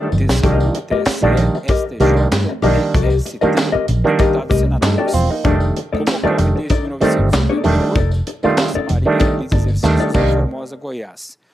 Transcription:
Already playing: clean electric guitar D5
0.00 clean electric guitar D#4 A4
0.12 fingered electric bass G1, muted clean electric guitar stroke, tambourine, low conga
0.29 fingered electric bass B1, muted clean electric guitar stroke, snare, tambourine
0.43 fingered electric bass C2, clav D#3 G3 A#3 D4, clean electric guitar G4 A#4 D#5, kick, closed hi-hat, tambourine, low conga
0.60 muted clean electric guitar stroke, tambourine
0.75 muted clean electric guitar stroke, closed hi-hat
0.91 clean electric guitar G4 A#4 D#5, muted fingered electric bass stroke, high conga
1.06 muted fingered electric bass stroke, muted clean electric guitar stroke, snare, clap, closed hi-hat, tambourine, muted conga
1.21 fingered electric bass A#1, clav D#3 G3 A#3 D4, clean electric guitar G4 A#4 D#5, high conga
1.37 muted clean electric guitar stroke, closed hi-hat, tambourine, low conga
1.55 muted clean electric guitar stroke, tambourine
1.68 clean electric guitar G4 A#4 D#5, kick, closed hi-hat, tambourine, muted conga
1.87 muted clean electric guitar stroke
2.00 fingered electric bass C2, clav D#3 G3 A#3 D4, clean electric guitar G4 A#4 D#5, closed hi-hat, tambourine, muted conga, high conga
2.17 tambourine
2.32 fingered electric bass G2, muted clean electric guitar stroke, snare, clap, closed hi-hat, tambourine, muted conga, high conga
2.49 muted clean electric guitar stroke
2.62 fingered electric bass B1, clav D#3 G3 A#3 D4, clean electric guitar G4 A#4 D#5, open hi-hat, tambourine, muted conga, low conga
2.94 fingered electric bass C2, clean electric guitar G4 A#4 D#5, kick, closed hi-hat, tambourine, muted conga, low conga
3.10 muted clean electric guitar stroke, tambourine
3.25 muted clean electric guitar stroke, closed hi-hat, muted conga
3.41 clav D#3 G3 A#3 D4, clean electric guitar G4 A#4 D#5, muted fingered electric bass stroke, tambourine, high conga
3.57 snare, clap, closed hi-hat, tambourine
3.72 clean electric guitar G4 A#4 D#5, muted fingered electric bass stroke, high conga
3.88 fingered electric bass A#1, closed hi-hat, tambourine, muted conga, low conga
4.04 clav D#3 G3 A#3 D4, muted clean electric guitar stroke
4.19 clean electric guitar G4 A#4 D#5, kick, closed hi-hat, tambourine, muted conga
4.35 muted clean electric guitar stroke
4.50 fingered electric bass C2, clean electric guitar G4 A#4 D#5, kick, closed hi-hat, tambourine, muted conga, high conga
4.67 muted clean electric guitar stroke
4.81 fingered electric bass G2, clav D#4 A4, muted clean electric guitar stroke, snare, clap, closed hi-hat, tambourine, muted conga, high conga
4.98 clav D4 G4, clean electric guitar G4 A#4 D#5
5.12 fingered electric bass E1, clav C4 F4, muted clean electric guitar stroke, open hi-hat, tambourine, muted conga, low conga
5.30 clav A#3 D#4, muted clean electric guitar stroke
5.44 fingered electric bass F1, clav D#3 G3 A3 D4, clean electric guitar D#4 A4 D5, kick, closed hi-hat, tambourine, muted conga, low conga
5.60 muted clean electric guitar stroke, tambourine
5.76 muted clean electric guitar stroke, closed hi-hat
5.93 clean electric guitar D#4 A4 D5, muted fingered electric bass stroke, high conga
6.07 muted clean electric guitar stroke, snare, clap, closed hi-hat, tambourine
6.23 clav D#3 G3 A3 D4, clean electric guitar D#4 A4 D5, muted fingered electric bass stroke, high conga
6.39 fingered electric bass F1, muted clean electric guitar stroke, closed hi-hat, tambourine, muted conga, low conga
6.56 muted clean electric guitar stroke
6.70 clean electric guitar D#4 A4 D5, kick, closed hi-hat, tambourine, muted conga
6.87 muted clean electric guitar stroke
7.01 clav D#3 G3 A3 C4, clean electric guitar D#4 A4 D5, muted fingered electric bass stroke, closed hi-hat, tambourine, high conga
7.18 fingered electric bass G1, muted clean electric guitar stroke
7.32 fingered electric bass C2, muted clean electric guitar stroke, snare, clap, closed hi-hat, tambourine, muted conga, high conga
7.49 clean electric guitar D#4 A4 D5
7.64 fingered electric bass E1, clav D#3 G3 A3 D4, open hi-hat, tambourine, muted conga, low conga
7.82 muted clean electric guitar stroke
7.95 fingered electric bass F1, clean electric guitar D#4 A4 D5, kick, closed hi-hat, tambourine
8.11 muted clean electric guitar stroke, tambourine
8.27 muted clean electric guitar stroke, closed hi-hat
8.43 clav D#3 G3 A3 F4, clean electric guitar D#4 A4 D5, muted fingered electric bass stroke, tambourine, high conga
8.57 muted clean electric guitar stroke, snare, clap, closed hi-hat, tambourine
8.74 clean electric guitar D#4 A4 D5, muted fingered electric bass stroke, high conga
8.89 fingered electric bass F1, muted clean electric guitar stroke, closed hi-hat, tambourine, muted conga, low conga
9.05 clav D#3 G3 A3 D4, muted clean electric guitar stroke
9.20 clean electric guitar D#4 A4 D5, kick, closed hi-hat, tambourine, muted conga
9.37 muted clean electric guitar stroke
9.51 fingered electric bass G1, clean electric guitar D#4 A4 D5, kick, closed hi-hat, tambourine, muted conga, high conga
9.68 muted clean electric guitar stroke, tambourine
9.83 fingered electric bass D#2, clav D#3 G3 A3 D4, muted clean electric guitar stroke, snare, tambourine, muted conga, high conga
10.00 clean electric guitar D#4 A4 D5
10.14 fingered electric bass C2, clav D#3 G3 A#3 D4, clean electric guitar G4 A#4 D#5, kick, crash, tambourine, high conga

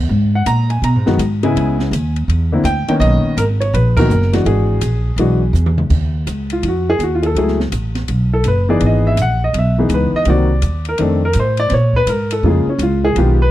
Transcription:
0.09 upright bass G#2
0.35 grand piano F#5
0.46 upright bass A#2, grand piano A#5, hi-hat pedal, ride
0.70 grand piano G#5, ride
0.82 upright bass B2, grand piano A#5, ride
0.95 upright bass G#2
1.06 upright bass F#2, grand piano D#3 G#3 B3 F#4, snare
1.18 upright bass G#2, hi-hat pedal, ride
1.43 grand piano C#3 G#3 B3 E4 G#5, ride
1.56 upright bass C#2, grand piano G#5, ride
1.79 snare
1.91 upright bass D#2, hi-hat pedal, ride
2.16 ride
2.28 upright bass E2, ride
2.52 grand piano D3 A#3 C4 E4
2.64 upright bass D2, grand piano G5, hi-hat pedal, ride
2.88 grand piano D#3 A#3 B3 C#4 G5, muted upright bass stroke, ride
3.00 upright bass B1, grand piano D#5, ride
3.23 muted upright bass stroke
3.37 upright bass G#1, grand piano A#4, hi-hat pedal, ride
3.60 grand piano C#5, ride
3.73 upright bass A#1, grand piano B4, ride
3.97 grand piano D#3 A#3 B3 F#4 A#4, kick, crash
4.10 upright bass F#1, hi-hat pedal
4.22 snare
4.32 grand piano E3 G#3 D4 F#4, snare, ride
4.45 upright bass G#1, grand piano G#4, ride
4.81 upright bass A#1, hi-hat pedal, ride
5.16 upright bass B1, grand piano E3 G#3 D4 F#4, ride
5.53 upright bass E2, hi-hat pedal
5.66 high tom
5.78 mid tom
5.90 upright bass D#2, kick, crash
6.27 upright bass C#2, hi-hat pedal, ride
6.50 grand piano F4, ride
6.63 upright bass F2, grand piano F4, ride
6.68 grand piano F#4
6.90 grand piano G#4
6.99 upright bass D#2, hi-hat pedal, ride
7.03 grand piano F#4
7.15 grand piano F4
7.23 grand piano G#4 A4, ride
7.35 upright bass C#2, grand piano F#3 A3 E4 G#4, ride
7.48 snare
7.60 snare
7.72 upright bass A1, hi-hat pedal, ride
7.95 snare, ride
8.08 upright bass B1, ride
8.33 grand piano A4
8.44 upright bass F#1, grand piano B4, hi-hat pedal, ride
8.69 grand piano E3 B3 D#4 G#4 D5
8.80 upright bass G#1, ride
8.86 grand piano D#5
9.07 grand piano E5
9.17 upright bass A#1, hi-hat pedal, ride
9.22 grand piano F#5
9.44 grand piano D#5
9.53 upright bass B1, ride
9.59 grand piano E5
9.78 grand piano E3 B3 D#4 G#4
9.89 upright bass C#2, hi-hat pedal, ride
9.94 grand piano B4
10.12 grand piano D#5, muted upright bass stroke
10.25 upright bass C2, grand piano D#3 A#3 C4 F#4, ride
10.30 grand piano D5
10.62 upright bass D#2, hi-hat pedal, ride
10.85 grand piano A#4, ride
10.98 upright bass F2, grand piano D#3 A3 C4 D4, ride
11.02 grand piano A4
11.25 grand piano A#4
11.33 upright bass A2, hi-hat pedal, ride
11.40 grand piano C5
11.57 grand piano D5, ride
11.69 upright bass A#2, grand piano C5, snare, ride
11.74 grand piano C#5
11.93 grand piano B4, kick
12.07 upright bass G#2, grand piano A#4, hi-hat pedal, ride
12.31 grand piano A4, ride
12.43 upright bass F2, grand piano C#3 G#3 A#3 F4
12.48 grand piano G#4
12.67 grand piano C#4, muted upright bass stroke
12.79 upright bass C#2, hi-hat pedal, ride
12.83 grand piano F4
13.05 grand piano G#4
13.16 upright bass B1, grand piano D#3 G#3 B3 F4 G4, ride
13.42 grand piano B4

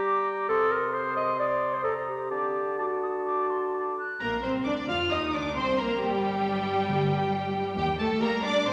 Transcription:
Already playing: bassoon G3, clarinet G4, oboe A#5, flute D6
0.49 bassoon C3, clarinet A4, oboe C6, flute D#6
0.71 clarinet A#4
0.92 clarinet C5, oboe C6, flute D#6
1.16 clarinet D#5
1.39 clarinet D5
1.74 clarinet C5
1.83 clarinet A4, oboe A#5
2.07 clarinet G4
2.30 bassoon D3, clarinet G4, oboe A5, flute D6
2.79 clarinet F#4, oboe A5, flute D6
3.03 flute D#6
3.26 flute D6
3.50 flute C6
3.74 flute D6
3.99 flute F#6
4.20 double bass section A#1, cello section A#3, viola section A#3, violin section A#4 A#5
4.43 double bass section C2, viola section C4, cello section C4, violin section C5 C6
4.65 double bass section D2, viola section D4, cello section D4, violin section D5 D6
4.88 double bass section F2, viola section F4, cello section F4, violin section F5 F6
5.11 double bass section D#2, viola section D#4, cello section D#4, violin section D#5 D#6
5.33 double bass section D2, viola section D4, cello section D4, violin section D5 D6
5.56 double bass section C2, viola section C4, cello section C4, violin section C5 C6
5.78 double bass section A#1, cello section A#3, viola section A#3, violin section A#4 A#5
6.00 double bass section G1, cello section G3, viola section G3, violin section G4 G5
6.89 timpani D3
7.77 double bass section D#2, cello section G3, violin section G4 G5
7.99 cello section A3, violin section A4 A5
8.21 viola section G3 G4, cello section A#3, violin section A#4 A#5
8.43 cello section D4, violin section D5 D6
8.67 double bass section A#1, cello section C4, violin section C5 C6

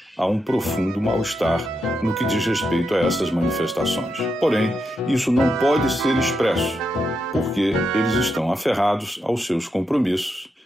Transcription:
0.48 bandoneon B4
0.64 double bass E2, nylon-string guitar B2 E3 G3 B3 E4, bandoneon E5
0.86 bandoneon D#5
1.03 double bass B1, nylon-string guitar B2 E3 G3 B3 E4
1.08 bandoneon E5
1.43 double bass E2, nylon-string guitar B2 E3 G3 B3 E4, bandoneon F#5
1.64 double bass D2, bandoneon E5
1.82 double bass E2, nylon-string guitar B2 E3 A3 C4 E4, bandoneon C5
2.04 bandoneon B4
2.21 double bass E2, nylon-string guitar B2 E3 A3 C4 E4
2.61 double bass E2, nylon-string guitar B2 E3 A3 C4 E4
2.82 bandoneon B4
3.01 double bass F#1, nylon-string guitar C#3 E3 A#3 C#4 F#4, bandoneon E5
3.22 bandoneon D#5
3.40 double bass C#2, nylon-string guitar C#3 E3 A#3 C#4 F#4, bandoneon C#5
3.78 double bass F#1, nylon-string guitar C#3 E3 A#3 C#4 F#4, bandoneon E5
4.18 nylon-string guitar B2 F#3 B3 D#4 F#4, bandoneon D#5
4.58 nylon-string guitar B2 F#3 B3 D#4 F#4
4.97 nylon-string guitar B2 F#3 B3 D#4 F#4
5.36 double bass E2, nylon-string guitar B2 E3 G3 B3 E4, bandoneon G4 B4 E5
5.76 double bass B1, nylon-string guitar B2 E3 G3 B3 E4, bandoneon E5
5.98 bandoneon E4 G4 C5
6.16 double bass E2, nylon-string guitar B2 E3 G3 B3 E4
6.40 bandoneon B4
6.55 double bass E2, nylon-string guitar B2 E3 A3 C4 E4, bandoneon A4
6.59 bandoneon C5
6.78 bandoneon C4 A4
6.94 double bass E2, nylon-string guitar B2 E3 A3 C4 E4
7.34 double bass E2, nylon-string guitar B2 E3 A3 C4 E4
7.72 double bass F#1, nylon-string guitar C#3 E3 A#3 C#4 F#4, bandoneon A#4 C#5 F#5
8.12 double bass C#2, nylon-string guitar C#3 E3 A#3 C#4 F#4, bandoneon F#5
8.34 bandoneon A#4 D#5

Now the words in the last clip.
há um profundo mal-estar no que diz respeito a essas manifestações. Porém, isso não pode ser expresso, porque eles estão aferrados aos seus compromissos